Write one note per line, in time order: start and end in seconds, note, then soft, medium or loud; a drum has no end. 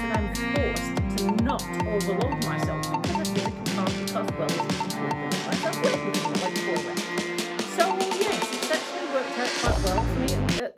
0.00 9.62 A#2 medium
0.00 3.01 F3 medium
0.00 0.27 A#3 loud
0.00 3.01 C4 medium
0.00 3.01 F4 medium
0.00 riser medium
0.14 kick loud
0.14 low woodblock medium
0.35 0.89 A#3 loud
0.35 open hi-hat medium
0.56 kick loud
0.76 closed hi-hat medium
0.97 1.51 G3 loud
0.97 kick loud
1.18 closed hi-hat medium
1.29 low woodblock medium
1.39 kick loud
1.49 low woodblock medium
1.59 2.13 F3 loud
1.59 closed hi-hat medium
1.80 kick loud
1.80 low woodblock medium
2.01 open hi-hat medium
2.21 2.96 D#3 medium
2.21 kick loud
2.32 low woodblock medium
2.42 closed hi-hat medium
2.63 kick loud
2.83 closed hi-hat medium
2.94 low woodblock medium
3.04 3.58 G3 loud
3.04 6.32 A3 medium
3.04 9.62 D4 medium
3.04 6.32 G4 medium
3.04 kick loud
3.04 snare medium
3.15 low woodblock medium
3.25 closed hi-hat medium
3.36 snare soft
3.45 kick loud
3.45 low woodblock medium
3.66 4.20 G3 loud
3.66 snare medium
3.66 open hi-hat medium
3.87 kick loud
3.87 snare medium
4.07 closed hi-hat medium
4.28 4.82 D3 medium
4.28 kick loud
4.49 snare medium
4.49 closed hi-hat medium
4.60 low woodblock medium
4.70 kick loud
4.70 snare medium
4.80 low woodblock medium
4.90 5.44 D3 loud
4.90 closed hi-hat medium
5.11 kick loud
5.11 low woodblock medium
5.32 snare medium
5.32 open hi-hat loud
5.52 6.27 D3 loud
5.52 kick loud
5.52 snare medium
5.63 low woodblock medium
5.73 closed hi-hat medium
5.84 snare medium
5.94 kick loud
6.14 snare medium
6.14 closed hi-hat medium
6.25 low woodblock medium
6.35 9.63 F3 medium
6.35 6.89 F3 loud
6.35 9.63 F4 medium
6.35 kick loud
6.35 snare medium
6.46 low woodblock medium
6.56 snare medium
6.56 closed hi-hat medium
6.76 kick loud
6.76 snare medium
6.76 low woodblock medium
6.97 7.51 F3 loud
6.97 snare medium
6.97 open hi-hat loud
7.18 kick loud
7.18 snare medium
7.38 snare medium
7.38 closed hi-hat medium
7.59 8.13 G3 loud
7.59 kick loud
7.59 snare medium
7.80 snare medium
7.80 closed hi-hat medium
7.91 low woodblock medium
8.01 kick loud
8.01 snare loud
8.11 snare medium
8.11 low woodblock medium
8.21 8.75 A3 loud
8.21 snare loud
8.21 closed hi-hat medium
8.32 snare medium
8.42 kick loud
8.42 snare loud
8.42 low woodblock medium
8.53 snare medium
8.63 snare loud
8.63 open hi-hat loud
8.73 snare medium
8.83 reverse cymbal medium
9.45 snare medium
9.56 snare medium
9.66 9.75 G1 loud
9.66 10.60 D3 medium
9.66 10.60 G3 medium
9.66 10.60 A#3 medium
9.66 10.60 G4 medium
9.66 kick loud
9.66 crash loud
9.66 impact medium
9.77 10.06 A#1 loud
9.87 closed hi-hat medium
9.98 low woodblock medium
10.07 10.27 A1 loud
10.28 10.60 G1 loud
10.28 closed hi-hat medium
10.49 snare loud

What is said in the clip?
that I'm forced to not overload myself because I physically can't because, well, there's nothing to overload myself with because I'm not allowed to go anywhere. So yes, it's actually worked out quite well for me uh,